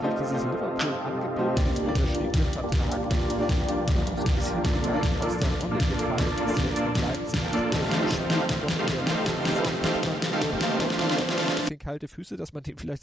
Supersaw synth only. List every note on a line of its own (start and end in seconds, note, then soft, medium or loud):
0.03 1.55 C4 medium
0.03 1.55 G4 medium
0.03 1.55 A4 medium
0.03 1.55 D#5 medium
0.03 1.55 F5 medium
1.57 1.84 A#3 loud
1.86 2.13 A#3 medium
1.86 2.13 D4 medium
1.86 2.13 F4 medium
1.86 2.13 G4 medium
1.86 2.13 D5 loud
2.15 2.28 A#3 medium
2.15 2.28 D4 medium
2.15 2.28 F4 medium
2.15 2.28 G4 medium
2.15 2.28 D5 medium
2.34 2.47 D4 medium
2.34 2.47 D5 medium
2.63 2.80 A#3 medium
2.63 2.80 D4 medium
2.63 2.80 F4 medium
2.63 2.80 G4 medium
2.63 2.80 D5 medium
2.83 3.09 A#3 medium
2.83 3.09 D4 medium
2.83 3.09 F4 medium
2.83 3.09 G4 medium
2.83 3.09 D5 medium
3.11 3.38 A#3 loud
3.11 3.38 F4 medium
3.11 3.38 G4 medium
3.40 3.66 A#3 medium
3.40 3.66 D4 medium
3.40 3.66 F4 medium
3.40 3.66 G4 medium
3.40 3.66 D5 loud
3.68 3.82 A#3 medium
3.68 3.82 D4 medium
3.68 3.82 F4 medium
3.68 3.82 G4 medium
3.68 3.82 D5 medium
3.88 4.01 A#3 medium
3.88 4.01 D4 medium
3.88 4.01 F4 medium
3.88 4.01 G4 medium
3.88 4.01 D5 medium
4.17 4.34 A#3 medium
4.17 4.34 D4 medium
4.17 4.34 F4 medium
4.17 4.34 G4 medium
4.17 4.34 D5 medium
4.36 4.62 A#3 medium
4.36 4.62 D4 medium
4.36 4.62 F4 medium
4.36 4.62 G4 medium
4.36 4.62 D5 medium
4.65 4.92 A#3 loud
4.65 4.92 D4 medium
4.65 4.92 D5 loud
4.94 5.20 A#3 medium
4.94 5.20 D4 medium
4.94 5.20 F4 medium
4.94 5.20 A4 medium
4.94 5.20 D5 loud
5.22 5.36 A#3 medium
5.22 5.36 D4 medium
5.22 5.36 F4 medium
5.22 5.36 A4 medium
5.22 5.36 D5 medium
5.41 5.55 A#3 medium
5.41 5.55 D4 medium
5.41 5.55 F4 medium
5.41 5.55 A4 medium
5.41 5.55 D5 medium
5.71 5.88 A#3 medium
5.71 5.88 D4 medium
5.71 5.88 F4 medium
5.71 5.88 A4 medium
5.71 5.88 D5 medium
5.90 6.16 A#3 medium
5.90 6.16 D4 medium
5.90 6.16 F4 medium
5.90 6.16 A4 medium
5.90 6.16 D5 medium
6.18 6.45 A#3 loud
6.18 6.45 D4 medium
6.18 6.45 F4 medium
6.18 6.45 A4 medium
6.18 6.45 D5 loud
6.48 6.74 A#3 medium
6.48 6.74 D4 medium
6.48 6.74 F4 medium
6.48 6.74 A4 medium
6.48 6.74 D5 loud
6.76 6.89 A#3 medium
6.76 6.89 D4 medium
6.76 6.89 F4 medium
6.76 6.89 A4 medium
6.76 6.89 D5 medium
6.95 7.09 D4 medium
6.95 7.09 F4 medium
6.95 7.09 D5 medium
7.34 7.42 A#3 medium
7.34 7.42 D4 medium
7.34 7.42 F4 medium
7.34 7.42 A4 medium
7.34 7.42 F5 loud
7.44 7.52 A#3 medium
7.44 7.52 D4 medium
7.44 7.52 F4 medium
7.44 7.52 A4 medium
7.44 7.52 G5 medium
7.53 7.70 A#3 medium
7.53 7.70 D4 medium
7.53 7.70 F4 medium
7.53 7.70 A4 medium
7.53 7.70 D5 medium
7.72 7.99 G4 medium
8.02 8.28 A3 medium
8.02 8.28 D#4 medium
8.02 8.28 G4 medium
8.02 8.28 C5 medium
8.02 8.28 F5 loud
8.30 8.43 A3 medium
8.30 8.43 D#4 medium
8.30 8.43 G4 medium
8.30 8.43 C5 medium
8.30 8.43 F5 medium
8.49 8.63 A3 medium
8.49 8.63 D#4 medium
8.49 8.63 G4 medium
8.49 8.63 C5 medium
8.49 8.63 F5 medium
8.79 8.96 A3 medium
8.79 8.96 D#4 medium
8.79 8.96 G4 medium
8.79 8.96 C5 medium
8.79 8.96 F5 medium
8.98 9.24 A3 medium
8.98 9.24 D#4 medium
8.98 9.24 G4 medium
8.98 9.24 C5 medium
8.98 9.24 F5 medium
9.56 9.82 A3 medium
9.56 9.82 D#4 medium
9.56 9.82 G4 medium
9.56 9.82 C5 medium
9.56 9.82 F5 loud
9.84 9.97 A3 medium
9.84 9.97 D#4 medium
9.84 9.97 G4 medium
9.84 9.97 C5 medium
9.84 9.97 F5 medium
10.33 10.49 A3 medium
10.33 10.49 D#4 medium
10.33 10.49 G4 medium
10.33 10.49 C5 medium
10.33 10.49 F5 loud
10.52 10.78 A3 medium
10.52 10.78 D#4 medium
10.52 10.78 G4 medium
10.52 10.78 C5 medium
10.52 10.78 F5 medium
10.80 11.07 A3 loud
10.80 11.07 D4 medium
10.80 11.07 F4 medium
10.80 11.07 C5 medium
10.80 11.07 F5 loud
11.10 11.36 A3 medium
11.10 11.36 D4 medium
11.10 11.36 F4 medium
11.10 11.36 C5 medium
11.10 11.36 F5 loud
11.38 11.51 A3 medium
11.38 11.51 D4 medium
11.38 11.51 F4 medium
11.38 11.51 C5 medium
11.38 11.51 F5 medium
11.57 11.69 A3 medium
11.57 11.69 D4 medium
11.57 11.69 F4 medium
11.57 11.69 C5 medium
11.57 11.69 F5 medium